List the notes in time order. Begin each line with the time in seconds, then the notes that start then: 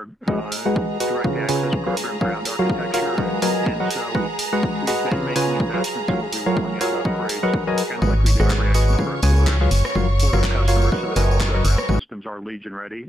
0.28 G#3 F#4 G#4 B4 D#5 F#5 A#5, kick
0.52 open hi-hat
0.66 G#3 F#4 G#4 B4 D#5 F#5
0.76 kick
1.00 F#4 G#4 B4 D#5 F#5, open hi-hat
1.24 C#3 F4 G#4 B4 C#5 F5, kick
1.49 C#3 F4 G#4 B4 C#5 G#5, open hi-hat
1.73 kick
1.86 F#3 F4 G#4 B4 C#5 F5
1.97 open hi-hat
2.21 F#3 F4 F#4 A#4 C#5 F5, kick
2.45 open hi-hat
2.59 F#3 F4 F#4 A#4 C#5 F5
2.70 kick
2.94 F4 F#4 A#4 C#5 F5, open hi-hat
3.18 F#3 F#4 A#4 B4 D#5 F#5, kick
3.42 F#3 F#4 A#4 B4 D#5 G#5, open hi-hat
3.66 kick
3.80 F#3 F#4 A#4 B4 D#5 F#5
3.91 open hi-hat
4.15 G#3 F#4 G#4 B4 D#5 F#5, kick
4.39 open hi-hat
4.53 G#3 F#4 G#4 B4 D#5 F#5
4.63 kick
4.87 F#4 G#4 B4 D#5 F#5, open hi-hat
5.11 C#3 F4 G#4 B4 C#5 F5, kick
5.36 C#3 F4 G#4 B4 C#5 G#5, open hi-hat
5.60 kick
5.74 F#3 F4 G#4 B4 C#5 F5
5.84 open hi-hat
6.08 F#3 F4 F#4 A#4 C#5 F5, kick
6.33 open hi-hat
6.46 F#3 F4 F#4 A#4 C#5 F5
6.57 kick
6.81 F4 F#4 A#4 C#5 F5, open hi-hat
7.05 F#3 F#4 A#4 B4 D#5 F#5, kick
7.29 open hi-hat
7.43 F#3 F#4 A#4 B4 D#5 F#5
7.54 kick
7.67 F#3 F#4 A#4 B4 D#5 G#5
7.78 open hi-hat
8.02 G#1 G#3 F#4 G#4 B4 C#5 D#5 F#5 C#6, kick, tambourine
8.26 open hi-hat, tambourine
8.40 G#1 G#3 F#4 G#4 B4 D#5 F#5, cross-stick, tambourine
8.50 kick, clap
8.74 F#4 G#4 B4 D#5 F#5, open hi-hat, tambourine
8.88 tambourine
8.99 C#3 F4 G#4 B4 C#5 F5, kick, tambourine
9.22 C#2 C#3 F4 G#4 B4 C#5 G#5, open hi-hat, tambourine
9.36 tambourine
9.47 kick, clap, tambourine
9.61 F#3 F4 G#4 B4 C#5 F5
9.71 F#1, open hi-hat, tambourine
9.85 cross-stick, tambourine
9.95 F#1 F#3 F4 F#4 A#4 C#5 F5, kick, tambourine
10.19 open hi-hat, tambourine
10.33 F#1 F#3 F4 F#4 A#4 C#5 F5, cross-stick, tambourine
10.44 kick, clap
10.68 F4 F#4 A#4 C#5 F5, open hi-hat, tambourine
10.82 tambourine
10.92 F#3 F#4 A#4 B4 D#5 F#5, kick, tambourine
11.16 F#1 F#3 F#4 A#4 B4 D#5 G#5, open hi-hat, tambourine
11.31 tambourine
11.40 kick, clap, tambourine
11.54 F#3 F#4 A#4 B4 D#5 F#5
11.65 F#1, open hi-hat, tambourine
11.78 cross-stick, tambourine
11.89 G#1 G#3 F#4 G#4 B4 D#5 F#5, kick, tambourine